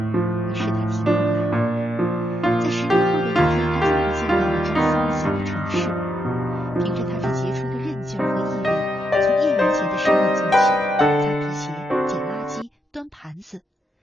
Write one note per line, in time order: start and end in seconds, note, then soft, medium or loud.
0.00 0.59 A2 medium
0.14 1.05 F3 soft
0.60 1.49 A2 soft
1.06 1.51 F3 soft
1.06 2.40 D4 medium
1.52 2.44 A#2 medium
1.99 2.91 F3 soft
2.43 3.35 A#2 soft
2.43 2.92 F4 medium
2.90 3.36 F3 soft
2.90 3.38 G4 medium
3.36 5.21 D#2 medium
3.36 5.21 A#3 soft
3.36 3.79 F4 medium
3.82 4.77 D#3 soft
3.82 4.31 G4 medium
4.29 5.23 G3 soft
4.29 4.78 F4 medium
4.75 5.24 D#3 soft
4.75 6.71 B3 soft
4.75 6.70 D#4 medium
5.25 7.20 G2 soft
5.74 6.74 F3 soft
6.25 7.21 B2 soft
6.76 7.23 F3 soft
7.24 10.95 C3 soft
8.19 9.10 G3 soft
8.19 9.10 C4 soft
8.19 9.11 D#4 soft
8.65 9.10 G4 soft
8.65 9.14 D#5 medium
9.12 9.57 G4 medium
9.12 9.61 D5 medium
9.59 10.04 D#4 medium
9.59 10.08 C5 medium
10.05 10.96 G3 soft
10.05 10.97 C4 soft
10.05 10.97 D#4 soft
10.05 10.50 G4 soft
10.05 10.54 D#5 medium
10.52 10.96 B4 medium
10.52 10.96 G5 medium
10.99 12.62 D3 medium
10.99 11.86 A4 medium
10.99 11.85 F#5 medium
11.90 12.62 C4 soft
11.90 12.62 D4 soft
11.90 12.62 F#4 soft